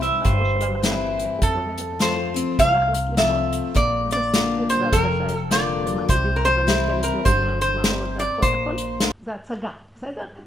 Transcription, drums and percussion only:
0.03 closed hi-hat medium
0.25 kick loud
0.25 closed hi-hat medium
0.61 closed hi-hat medium
0.83 snare loud
0.83 closed hi-hat medium
1.19 closed hi-hat medium
1.42 kick medium
1.42 closed hi-hat medium
1.78 closed hi-hat medium
2.00 snare loud
2.00 closed hi-hat medium
2.36 closed hi-hat medium
2.59 kick medium
2.59 closed hi-hat medium
2.94 closed hi-hat medium
3.17 snare loud
3.17 closed hi-hat medium
3.53 closed hi-hat medium
3.75 kick loud
3.75 closed hi-hat medium
4.11 closed hi-hat medium
4.34 snare loud
4.34 closed hi-hat medium
4.69 closed hi-hat medium
4.92 kick loud
4.92 closed hi-hat medium
5.29 closed hi-hat medium
5.51 snare loud
5.51 closed hi-hat medium
5.87 closed hi-hat medium
6.09 kick loud
6.09 closed hi-hat medium
6.45 closed hi-hat medium
6.68 snare loud
6.68 closed hi-hat medium
7.03 closed hi-hat medium
7.26 kick loud
7.26 closed hi-hat medium
7.61 closed hi-hat medium
7.84 snare loud
7.84 closed hi-hat medium
8.19 closed hi-hat medium
8.42 kick loud
8.42 closed hi-hat medium
8.78 closed hi-hat medium
9.00 snare loud
9.00 closed hi-hat medium

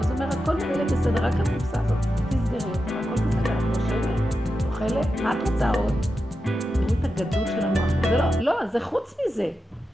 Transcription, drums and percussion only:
0.03 kick loud
0.03 cabasa soft
0.17 cabasa soft
0.31 high conga medium
0.31 cabasa medium
0.46 kick medium
0.46 cabasa soft
0.60 cabasa soft
0.74 high conga medium
0.74 cabasa soft
0.88 cabasa medium
1.03 low conga medium
1.03 cabasa soft
1.17 cross-stick medium
1.17 cabasa soft
1.31 high conga medium
1.31 low conga medium
1.31 cabasa soft
1.45 kick medium
1.45 mid tom medium
1.45 cabasa medium
1.60 kick medium
1.60 cabasa soft
1.74 high conga medium
1.74 cabasa soft
1.88 mid tom medium
1.88 cabasa soft
2.03 cabasa medium
2.17 high conga medium
2.17 cabasa soft
2.31 kick loud
2.31 cabasa soft
2.46 cabasa soft
2.60 high conga medium
2.60 cabasa medium
2.74 kick medium
2.74 cabasa soft
2.89 cabasa soft
3.03 high conga medium
3.03 cabasa soft
3.17 cabasa medium
3.32 low conga medium
3.32 cabasa soft
3.45 cross-stick medium
3.45 cabasa soft
3.60 high conga medium
3.60 cabasa soft
3.74 cabasa medium
3.89 cabasa soft
4.03 high conga medium
4.03 cabasa soft
4.17 mid tom medium
4.17 cabasa soft
4.31 kick medium
4.31 cabasa medium
4.46 high conga medium
4.46 cabasa soft
4.60 kick loud
4.60 cabasa soft
4.74 cabasa soft
4.88 high conga medium
4.88 cabasa medium
5.03 kick medium
5.03 cabasa soft
5.17 cabasa soft
5.31 high conga medium
5.31 cabasa soft
5.46 cabasa medium
5.59 low conga medium
5.59 cabasa soft
5.74 cross-stick medium
5.74 cabasa soft
5.89 high conga medium
5.89 low conga medium
5.89 cabasa soft
6.03 kick medium
6.03 mid tom medium
6.03 cabasa medium
6.17 kick medium
6.17 cabasa soft
6.31 high conga medium
6.31 cabasa soft
6.46 mid tom medium
6.46 cabasa soft
6.61 cabasa medium
6.74 high conga medium
6.74 cabasa soft
6.89 kick loud
6.89 cabasa soft
7.04 cabasa soft
7.17 high conga loud
7.17 cabasa medium
7.32 kick medium
7.32 cabasa soft
7.47 cabasa soft
7.60 high conga medium
7.60 cabasa soft
7.75 cabasa medium
7.89 low conga loud
7.89 cabasa soft
8.03 cross-stick medium
8.03 cabasa soft
8.18 high conga medium
8.18 cabasa soft
8.32 cabasa medium

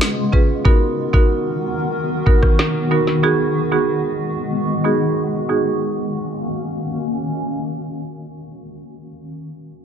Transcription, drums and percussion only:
0.01 snare loud
0.33 kick medium
0.65 kick loud
1.14 kick medium
2.27 kick medium
2.43 kick medium
2.43 cross-stick medium
2.59 snare loud
3.07 snare medium

